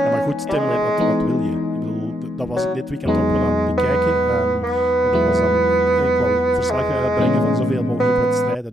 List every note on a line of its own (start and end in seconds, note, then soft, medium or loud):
0.00 0.98 E3 medium
0.00 0.99 G#3 medium
0.00 1.00 B3 medium
0.00 0.31 C#4 loud
0.00 1.01 D#4 medium
0.49 1.48 G#3 medium
0.98 2.41 E3 medium
0.98 2.42 G#3 medium
0.98 2.42 B3 medium
0.98 2.43 D#4 medium
2.56 2.72 F#3 medium
3.05 4.48 E2 medium
3.05 4.49 F#3 medium
3.05 4.49 G#3 medium
3.05 3.72 G#3 loud
3.05 4.49 B3 medium
3.05 4.50 D#4 medium
3.77 4.59 B3 loud
4.64 6.72 B3 loud
5.12 6.55 E2 medium
5.12 6.56 F#3 medium
5.12 6.56 G#3 medium
5.12 6.56 B3 medium
5.12 6.57 E4 medium
6.71 7.72 G#3 loud
7.19 8.55 A2 medium
7.19 8.55 E3 medium
7.19 8.55 G#3 medium
7.19 8.55 B3 medium
7.19 8.55 C#4 medium
8.00 8.55 B3 loud